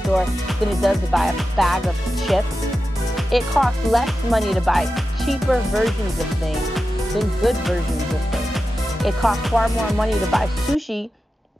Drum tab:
RD |----------------|----------------|----------------|x---x---x---x---|
HH |xxoxxxoxxxoxxxo-|xxoxxxoxxxoxxxox|xxoxxxoxxxo-xxox|xxoxxxo-xxoxxxox|
SH |xx-xxx-xxx-xxx-x|xx-xxx-xxx-xxx-x|xx-xxx-xxx-xxx-x|xx-xxx-xxx-xxx-x|
CP |----x-----x-x---|----x-------x---|----x-----x-x---|----x-------x---|
CG |--o---o---o-----|--o-------------|--o---o---o---o-|--o-------------|
BD |o---o---o---o---|o---o---o---o---|o---o---o---o---|o---o---o---o---|

RD |x---x---x---x---|x---x---x---x---|
HH |xxo-xxo-xxoxxxox|xxo-xxoxxxoxxxox|
SH |xx-xxx-xxx-xxx-x|xx-xxx-xxx-xxx-x|
CP |----x-----x-x---|----x-------x---|
CG |--o---o---o-----|--o-------------|
BD |o---o---o---o---|o---o---o---o---|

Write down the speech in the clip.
store than it does to buy a bag of chips? It costs less money to buy cheaper versions of things than good versions of things. It costs far more money to buy sushi